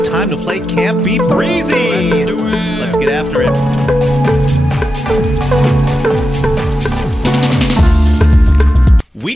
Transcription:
Already playing: F3 A3 D4 A4
0.10 shaker
0.22 shaker
0.38 shaker
0.49 cross-stick, shaker
0.63 shaker
0.77 A4, shaker
0.91 shaker
1.04 shaker
1.18 B4, shaker
1.27 F3 A3 C#5, shaker
1.32 D4 E4
1.46 shaker
1.57 shaker
1.72 B4, cross-stick, shaker
1.85 shaker
1.99 shaker
2.11 A4, cross-stick, shaker
2.27 shaker
2.39 shaker
2.53 cross-stick, shaker
2.65 shaker
2.79 shaker
2.93 A4, shaker
3.07 cross-stick, shaker
3.20 shaker
3.34 B4, shaker
3.44 C#3 A3 B3 C#5 G#5, shaker
3.48 B3 G#5
3.62 shaker
3.73 shaker
3.88 B4, cross-stick, shaker
4.01 shaker
4.15 shaker
4.27 A4, cross-stick, shaker
4.43 shaker
4.55 shaker
4.70 shaker
4.82 cross-stick, shaker
4.96 shaker
5.09 A4, shaker
5.23 shaker
5.36 shaker
5.51 B4, shaker
5.60 C#3 A3, shaker
5.64 B3 F#4
5.78 shaker
5.89 shaker
6.05 A4, cross-stick, shaker
6.17 shaker
6.31 shaker
6.44 A4, cross-stick, shaker
6.59 shaker
6.71 shaker
6.85 cross-stick, shaker
6.98 shaker
7.12 shaker
7.24 C#3 A3 B3 F#4, snare, shaker
7.34 snare
7.39 snare, shaker
7.52 snare, shaker
7.61 snare
7.67 snare, shaker
7.76 D2 A3 D4, kick, crash, shaker
7.83 F4
7.95 shaker
8.06 shaker
8.21 D2, cross-stick, shaker
8.33 kick, shaker
8.48 C#2, shaker
8.60 cross-stick, shaker
8.75 B1, shaker
8.87 kick, shaker

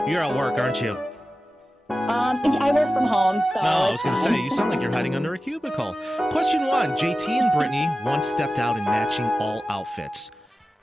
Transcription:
Already playing: G#3 D4 F#4 G#4 B4 G#5
0.29 G#3 D4 F#4 G#4 B4 F#5
0.56 E5
1.89 A2 C#4 E4 F#4 B4 G#5
2.43 A2 C#4 E4 F#4 C#5
2.71 F#5
2.97 F#5
3.51 A5
3.90 B5
4.04 F#3 C#4 E4 G#4 B4
4.57 F#3 C#4 E4 G#4 B4
5.65 D#5
5.92 D#5
6.18 D#4 F#4 G#4 B4 F#5
6.59 F#5
6.72 D#4 F#4 G#4 B4
6.99 D#5
7.26 F#5
7.66 G#5
8.06 D#4 F#4 G#4 B4 G#5
8.86 D#4 F#4 G#4 B4

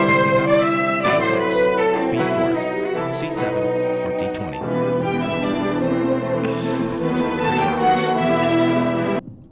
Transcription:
Already playing: C2 C3 G3 E4 G4 C5 E5 C6
0.11 C4
0.29 E4
0.48 G4 D5 D6
0.67 E4 E5 E6
0.86 C4
1.03 A1 A2 F#3 E4 D5 F#5 D6
1.22 C4 C5 C6
1.42 E4 B4 B5
1.61 F#4
1.79 E4 A4 A5
1.98 C4 C5
2.17 B1 B2 F#3 E4 F#4 B4 E5 F#5
2.36 B3
2.54 F#3 D#4 F#4 D#5
2.74 F#4 G4
2.85 F#4 F#5
2.94 C2 C3 E3 E4 A4 E5 A5
3.16 E4 A4
3.36 B1 B2 F#3 D#4 B4 D#5 F#5
3.57 F#3
3.78 F#4 G5
3.99 B4
4.20 F#4 F#5
4.41 F#3
4.52 A5
4.61 E1 E2 E3 G3 B3 B4
4.71 E3 B3
4.82 G3 E4
4.91 E3 B3
5.01 G3 G4 B4 G5
5.12 E3 B3
5.22 G3 E4 G4 E5
5.32 E3 B3
5.42 G3 D4 B4 D5
5.51 E3 B3
5.61 G3 E4
5.71 E3 B3
5.81 E3 A3 C4 C5
5.91 E3 C4
6.02 A3 E4
6.12 E3 C4
6.22 A3 A4
6.32 E3 C4
6.42 A3 E4
6.51 E3 C4
6.61 A3 A4
6.71 E3 C4
6.80 A3 E4
6.91 E3 C4
7.00 D#2 D#3 A3 B3 B4
7.10 F#3 B3
7.20 D#3 A3
7.30 F#3 B3
7.39 D#3 A3 F#4 A4 A5
7.49 F#3 B3
7.59 D#3 A3 G4 B4 G5
7.69 F#3 B3
7.78 D#3 A3 F#4 F#5
7.88 F#3 B3
7.98 D#3 A3
8.08 F#3 B3
8.17 E1 E2 E3 B3 E4 E5
8.27 G3 E4
8.37 E3 G3 B3
8.46 G3 E4
8.56 E3 B3 G4
8.66 G3 E4
8.76 E3 B3 B4
8.86 G3 E4
8.95 E3 B3 G4
9.05 G3 E4
9.15 E3 G3 B3

